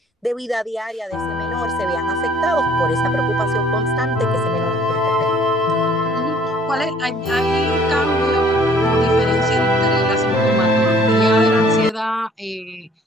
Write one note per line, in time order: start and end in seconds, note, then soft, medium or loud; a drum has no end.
1.12 4.18 E2 soft
1.12 4.12 E4 soft
1.12 4.12 G5 soft
1.12 4.16 B5 soft
1.51 3.01 B3 soft
1.89 3.39 G4 soft
2.27 3.76 E4 soft
2.65 4.19 B2 soft
3.02 4.18 B3 soft
3.41 4.19 G4 soft
3.78 5.27 E4 soft
4.15 7.28 A2 soft
4.15 6.89 A4 soft
4.15 6.89 E5 soft
4.15 6.92 C6 soft
4.53 6.04 C4 soft
4.91 6.43 A4 soft
5.28 6.84 E4 soft
5.66 7.29 E3 soft
6.05 7.29 C4 soft
6.44 7.28 A4 soft
6.85 7.76 E4 soft
7.25 10.35 E2 soft
7.25 9.53 E2 soft
7.25 7.99 E4 soft
7.25 7.62 G4 soft
7.25 8.76 B4 soft
7.25 7.99 E5 soft
7.25 8.01 G5 soft
7.25 triangle soft
7.51 8.28 B3 soft
7.65 8.06 A4 soft
7.77 9.30 E4 soft
8.02 8.41 D4 soft
8.02 9.55 G4 soft
8.02 8.83 G4 soft
8.02 10.32 G5 soft
8.29 8.79 B3 soft
8.41 9.54 E4 soft
8.55 9.05 B2 soft
8.79 9.80 B3 soft
8.79 9.56 A4 soft
8.79 9.21 A4 soft
9.06 10.06 B2 soft
9.19 10.33 B4 soft
9.31 10.82 E4 soft
9.56 10.31 G2 soft
9.56 9.94 E4 soft
9.56 10.32 G4 soft
9.56 10.35 G4 soft
9.56 10.33 E5 soft
9.81 10.35 B3 soft
9.95 10.33 D4 soft
10.08 10.36 B2 soft
10.32 11.89 A2 soft
10.32 11.07 C4 soft
10.32 11.06 E4 soft
10.32 11.10 C5 soft
10.32 11.81 E5 soft
10.32 11.80 A5 soft
10.58 11.32 A3 soft
10.84 11.89 E4 soft
11.08 11.44 E4 soft
11.08 11.89 A4 soft
11.08 11.82 A4 medium
11.33 11.82 A3 soft
11.46 11.89 D4 soft
11.58 11.89 E3 soft
11.83 11.89 A3 soft
11.83 11.89 A4 medium
11.83 11.89 E5 soft
11.83 11.89 C6 soft